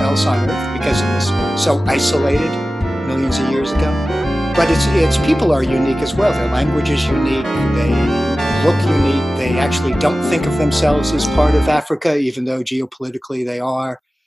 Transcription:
Already playing: upright bass G2, hollow-body jazz guitar A2 G3, trombone section D#3 G3 A3 C4 D#4 G4, trumpet section C4 G4 A4 D#5
0.00 hollow-body jazz guitar C4 D#4
0.26 trombone section D3 A#3 C4 F#4
0.31 trumpet section D#4 G4 A#4 F5, trombone section F4
0.44 upright bass D2, hollow-body jazz guitar D3 A#3 C4 F#4, trombone section A#3 C4 F#4, trumpet section C4 F4 A#4 F#5
0.78 trombone section A#2 C3 G#3, trumpet section F#4 C5 F5 G#5
0.91 upright bass F#2, hollow-body jazz guitar D3 A#3 C4 F#4, grand piano F#3 C4 D4 F4 G#4
1.25 trombone section A#3 D4 G4, trumpet section F4 A#4 D5 G5
1.38 upright bass G2, trombone section F3 A#3 C4 A4, hollow-body jazz guitar G3 C4 F4 A#4, grand piano G3 C4 D4 F4 G4
1.86 upright bass F2, hollow-body jazz guitar G3 C4 F4 A#4, trombone section A#3 D4 F4, trumpet section D4 A4 A#4 F5
2.16 trombone section F3 A#3 C4 A#4
2.33 upright bass A2, hollow-body jazz guitar G3 C4 F4 A#4, trombone section C4 D4 F4, trumpet section D4 A4 A#4 F5
2.80 upright bass F2, trombone section F3 A#3 E4, hollow-body jazz guitar G3 C4 F4 A#4, trumpet section D4 A4 A#4 E5
3.28 upright bass E2, hollow-body jazz guitar E3 A#3 D4 G4, trombone section G3 A#3 D4 E4 A#4, trumpet section A#3 E4 G4 D5
3.52 trumpet section C5
3.60 trombone section G3 A#3 D4, trumpet section A#3 E4 G4 D5, muted upright bass stroke
3.75 upright bass D2, hollow-body jazz guitar E3 A#3 D4 G4
4.06 trombone section G3 C#4 F4 F#4 C5, trumpet section D4 G4 A#4 F#5
4.22 upright bass A1, hollow-body jazz guitar A2 G3 C#4 F4, trombone section G3 C#4 G4, trumpet section F4 C5 C#5 G5
4.54 trombone section C#3 F3 A3, trumpet section G4 C#5 F5 A5
4.70 upright bass C#2, hollow-body jazz guitar A2 G3 C#4 F4
5.02 trombone section A3 C4 G4, trumpet section F4 C5 E5 G5
5.17 upright bass D2, hollow-body jazz guitar D3 F3 C4 E4, grand piano F3 C4 D4 F4 A4, trombone section F3 D4 F4 C5
5.66 upright bass A#1, hollow-body jazz guitar D3 F3 C4 E4, trombone section A3 C4 F4, trumpet section C4 A4 E5 F5
6.12 upright bass C2, hollow-body jazz guitar D3 F3 C4 E4, trumpet section C4
6.17 trombone section A3 C4 F4, trumpet section A4 E5 F5
6.60 upright bass D2, hollow-body jazz guitar D3 F3 C4 E4, trombone section A3 C4 F4, trumpet section F4 A4
6.64 trumpet section C4 E5
7.08 upright bass A#1, hollow-body jazz guitar A#2 G#3 C#4 F4, trombone section G#3 C#4 D#4 F4 A#4, trumpet section C4 F4 G#4 D#5
7.40 trombone section F3 G#3 D#4, trumpet section C#4 G#4 D#5, muted upright bass stroke
7.44 trumpet section A#4
7.54 upright bass C#2, hollow-body jazz guitar A#2 G#3 C#4 F4
7.85 trombone section F3 G#3 C#4 D#4 F4 G4, grand piano F3 A#3 C#4 D#4 G4
7.90 trumpet section C#4 G#4 A#4 F5
8.01 upright bass D#2, hollow-body jazz guitar D#3 G3 C#4 F4
8.06 trombone section A#3 C#4 G4, trumpet section F4 A#4 C#5 G5
8.36 trombone section A#2 C#3 A3, trumpet section G4 C#5 F5 A5
8.50 upright bass G2, hollow-body jazz guitar D#3 G3 C#4 F4
8.81 trombone section F3 A3 C4 D4 E4 G4, grand piano F3 A3 C4 D4 F4, trumpet section D4 A4 C5 G5
8.96 upright bass F2, hollow-body jazz guitar F3 A3 D4 G4
9.44 upright bass E2, hollow-body jazz guitar F3 A3 D4 G4
9.48 trombone section C4 D4 F4, trumpet section D4 A4 C5 F5
9.90 upright bass F2, hollow-body jazz guitar F3 A3 D4 G4, trombone section C4 D4, trumpet section E5
9.95 trumpet section D4 A4 C5 F5, trombone section F4
10.24 grand piano F3 A3 C4 D4 G4
10.39 upright bass D2, hollow-body jazz guitar F3 A3 D4 G4, trumpet section C4 F4 A4 E5
10.43 trombone section F4
10.71 trombone section G3 C4 D#4 A4
10.86 upright bass A1, hollow-body jazz guitar A2 G3 C4 D#4, trombone section G3 C4 D#4, trumpet section C5
10.90 trumpet section C4 G4 A4 D#5
11.18 grand piano G3 A3 C4 D#4 A4, trombone section C4 D#4 G4, trumpet section D#4 A4 C5 G5
11.35 upright bass C2, hollow-body jazz guitar A2 G3 C4 D#4
11.67 trombone section A#3 C4 D#4, trumpet section C4 F#4 A#4 F5, muted upright bass stroke

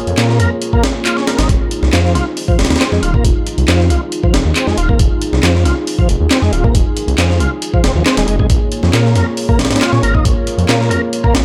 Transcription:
Already playing: analog synth pad A#3 F4 G#4 C#5
0.07 detuned saw bass F2, closed hi-hat
0.18 detuned saw bass A#2, tonewheel organ A#3, snare, clap, closed hi-hat
0.29 snare
0.40 detuned saw bass F2, tonewheel organ A#4, closed hi-hat
0.62 closed hi-hat
0.73 tonewheel organ A#3, kick
0.84 snare, closed hi-hat
1.05 tonewheel organ F4, clap, closed hi-hat
1.17 tonewheel organ C#4, snare
1.27 tonewheel organ A#4, snare, closed hi-hat
1.39 detuned saw bass G#1, tonewheel organ D#4, snare, closed hi-hat
1.49 detuned saw bass F1, analog synth pad D#4 G#4, kick, closed hi-hat
1.71 closed hi-hat
1.83 detuned saw bass C2, snare
1.93 detuned saw bass F2, tonewheel organ F3, snare, clap, closed hi-hat
2.05 snare
2.15 detuned saw bass C2, tonewheel organ F4, snare, closed hi-hat
2.37 open hi-hat
2.48 tonewheel organ F3, kick
2.59 detuned saw bass F1, snare, closed hi-hat
2.65 snare, closed hi-hat
2.70 detuned saw bass D#2, snare, closed hi-hat
2.76 snare, closed hi-hat
2.80 tonewheel organ C4, snare, clap, closed hi-hat
2.92 detuned saw bass F2, tonewheel organ G#3, snare
3.03 detuned saw bass D#1, tonewheel organ F4, closed hi-hat
3.14 tonewheel organ A#3, kick
3.24 detuned saw bass F1, kick, closed hi-hat
3.47 closed hi-hat
3.58 detuned saw bass C2, closed hi-hat
3.68 detuned saw bass F2, tonewheel organ F3, snare, clap, closed hi-hat
3.80 snare
3.90 detuned saw bass C2, tonewheel organ F4, closed hi-hat
4.12 closed hi-hat
4.23 tonewheel organ F3, kick
4.34 detuned saw bass F1, snare, closed hi-hat
4.45 detuned saw bass D#2
4.56 tonewheel organ C4, clap, closed hi-hat
4.67 detuned saw bass F2, tonewheel organ G#3, snare
4.78 detuned saw bass D#1, tonewheel organ F4, closed hi-hat
4.89 tonewheel organ A#3, kick
4.99 detuned saw bass F1, kick, closed hi-hat
5.22 closed hi-hat
5.33 detuned saw bass C2, snare
5.43 detuned saw bass F2, tonewheel organ F3, snare, clap, closed hi-hat
5.55 snare
5.65 detuned saw bass C2, tonewheel organ F4, snare, closed hi-hat
5.87 open hi-hat
5.99 tonewheel organ F3, kick
6.09 detuned saw bass F1, closed hi-hat
6.20 detuned saw bass D#2
6.31 tonewheel organ C4, snare, clap, closed hi-hat
6.42 detuned saw bass F2, tonewheel organ G#3, snare
6.53 detuned saw bass D#1, tonewheel organ F4, closed hi-hat
6.64 tonewheel organ A#3, kick
6.75 detuned saw bass F1, kick, closed hi-hat
6.97 closed hi-hat
7.08 detuned saw bass C2, closed hi-hat
7.18 detuned saw bass F2, tonewheel organ F3, snare, clap, closed hi-hat
7.30 snare
7.40 detuned saw bass C2, tonewheel organ F4, closed hi-hat
7.62 closed hi-hat
7.74 tonewheel organ F3, kick
7.84 detuned saw bass F1, tonewheel organ C4, snare, closed hi-hat
7.95 detuned saw bass D#2, tonewheel organ F3
8.06 tonewheel organ C4, snare, clap, closed hi-hat
8.17 detuned saw bass D#1, tonewheel organ G#3, snare, closed hi-hat
8.28 detuned saw bass F1, tonewheel organ G#3, closed hi-hat
8.39 detuned saw bass C2, tonewheel organ G#3, kick
8.50 detuned saw bass A#1, analog synth pad A#3 F4 C#5, kick, closed hi-hat
8.72 closed hi-hat
8.83 detuned saw bass F2, snare
8.93 detuned saw bass A#2, tonewheel organ A#3, snare, clap, closed hi-hat
9.05 snare
9.15 detuned saw bass F2, tonewheel organ A#4, snare, closed hi-hat
9.37 open hi-hat
9.49 tonewheel organ A#3, kick
9.59 detuned saw bass A#1, snare, closed hi-hat
9.65 snare, closed hi-hat
9.71 detuned saw bass G#2, snare, closed hi-hat
9.76 snare, closed hi-hat
9.81 tonewheel organ F4, snare, clap, closed hi-hat
9.93 detuned saw bass A#2, tonewheel organ C#4, snare
10.03 detuned saw bass G#1, tonewheel organ A#4, closed hi-hat
10.14 tonewheel organ D#4, kick
10.25 detuned saw bass A#1, kick, closed hi-hat
10.47 closed hi-hat
10.58 detuned saw bass F2, closed hi-hat
10.68 detuned saw bass A#2, tonewheel organ A#3, snare, clap, closed hi-hat
10.81 snare
10.90 detuned saw bass F2, tonewheel organ A#4, closed hi-hat
11.13 closed hi-hat
11.24 tonewheel organ A#3, kick
11.34 detuned saw bass A#1, snare, closed hi-hat

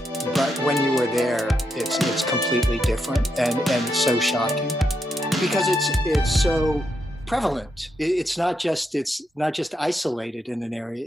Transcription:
Already playing: string section E3 B3 G4 D5, violin section D5
0.05 closed hi-hat
0.15 closed hi-hat
0.20 closed hi-hat
0.26 violin section B4
0.35 snare, closed hi-hat
0.56 violin section A4, closed hi-hat
0.77 closed hi-hat
0.97 closed hi-hat
1.18 string section C4 A4 C5, violin section E5, closed hi-hat
1.39 closed hi-hat
1.50 violin section G5, kick
1.60 closed hi-hat
1.71 closed hi-hat
1.80 closed hi-hat
1.86 closed hi-hat
1.91 violin section E5, closed hi-hat
2.01 snare, closed hi-hat
2.22 violin section D5, closed hi-hat
2.42 closed hi-hat
2.63 kick, closed hi-hat
2.84 string section B3 G4 D5, violin section B4, kick, closed hi-hat
3.04 closed hi-hat
3.16 violin section D5, kick
3.25 closed hi-hat
3.36 closed hi-hat
3.46 closed hi-hat
3.51 closed hi-hat
3.57 violin section B4
3.66 snare, closed hi-hat
3.87 violin section A4, closed hi-hat
4.08 closed hi-hat
4.28 closed hi-hat
4.49 string section D3 A3 F#4, violin section D5, closed hi-hat
4.70 closed hi-hat
4.81 violin section F#5, kick
4.91 closed hi-hat
5.02 closed hi-hat
5.11 closed hi-hat
5.17 closed hi-hat
5.23 violin section A5, closed hi-hat
5.32 snare, closed hi-hat
5.53 violin section A5, closed hi-hat
5.73 closed hi-hat
5.94 kick, closed hi-hat
6.15 string section E3 B3 G4 D5, violin section G5, kick, impact
6.35 violin section G5, kick

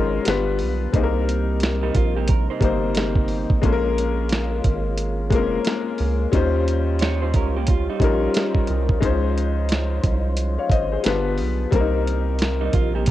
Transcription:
Already playing: analog synth bass G#1, tonewheel organ F3 C#4 D#4 C5, grand piano G#3 C#4 D#4 F4 A#4 C5
0.25 analog synth bass G1, tonewheel organ D3 G3 B3 F4, grand piano G3 B3 D4 F4, snare, closed hi-hat
0.30 grand piano B4
0.59 analog synth bass B1, open hi-hat
0.93 analog synth bass C2, tonewheel organ C3 A#3 D#4, grand piano G3 A#3 C4 D#4, kick, closed hi-hat
0.97 grand piano G#4
1.03 grand piano A#4
1.29 closed hi-hat
1.60 snare, closed hi-hat
1.83 clean electric guitar G3 D#4
1.95 analog synth bass A#1, clean electric guitar F4, kick, closed hi-hat
2.17 clean electric guitar A#3 G4
2.28 clean electric guitar A#4, kick, closed hi-hat
2.50 clean electric guitar D#4 C5
2.60 analog synth bass G1, grand piano G3 A#3 C4 D#4, kick, closed hi-hat
2.65 grand piano C5
2.95 snare, closed hi-hat
3.16 kick
3.28 open hi-hat
3.50 kick
3.62 analog synth bass A#1, grand piano G#3 A#3 C#4 F4, tonewheel organ G#3 C#4 F4, kick, closed hi-hat
3.66 grand piano A4
3.73 grand piano A#4
3.98 closed hi-hat
4.29 snare, closed hi-hat
4.64 analog synth bass G#1, kick, closed hi-hat
4.98 closed hi-hat
5.30 analog synth bass F1, grand piano G#3 A#3 C4 F4, kick, closed hi-hat
5.35 grand piano A#4
5.39 grand piano C#4
5.64 snare, closed hi-hat
5.98 analog synth bass C#2, open hi-hat
6.32 analog synth bass D#2, grand piano G3 C#4 D#4 F4, tonewheel organ G3 C5, kick, closed hi-hat
6.36 grand piano C5
6.68 closed hi-hat
6.99 clean electric guitar F4 C#5, snare, closed hi-hat
7.22 clean electric guitar D#4 C5
7.34 analog synth bass C#2, clean electric guitar C#4 A#4, kick, closed hi-hat
7.56 clean electric guitar A#3 G4
7.67 clean electric guitar F4, kick, closed hi-hat
7.89 clean electric guitar G3 D#4
7.99 analog synth bass A#1, grand piano G3 C#4 D#4 F4, kick, closed hi-hat
8.04 grand piano A#4
8.34 snare, closed hi-hat
8.55 kick
8.67 analog synth bass C2, closed hi-hat
8.89 kick
9.00 analog synth bass C#2, tonewheel organ F3 D#4 C5, grand piano G#3 C#4 D#4 F4, kick, closed hi-hat
9.05 grand piano C5
9.38 closed hi-hat
9.69 snare, closed hi-hat
10.04 analog synth bass C2, kick, closed hi-hat
10.37 closed hi-hat
10.59 grand piano C#5 F5
10.70 analog synth bass G#1, grand piano C5 D#5, kick, closed hi-hat
10.92 grand piano G#4 C5
11.03 analog synth bass G1, tonewheel organ D3 G3 B3 F4, grand piano G3 B3 D4 F4, snare, closed hi-hat
11.08 grand piano B4
11.37 analog synth bass B1, open hi-hat
11.71 analog synth bass C2, tonewheel organ C3 A#3 D#4, grand piano G3 A#3 C4 C#4, kick, closed hi-hat
11.75 grand piano A#4
11.81 grand piano D#4
12.07 closed hi-hat
12.39 snare, closed hi-hat
12.61 clean electric guitar G3 D#4
12.73 analog synth bass A#1, clean electric guitar F4, kick, closed hi-hat
12.95 clean electric guitar A#3 G4
13.06 closed hi-hat

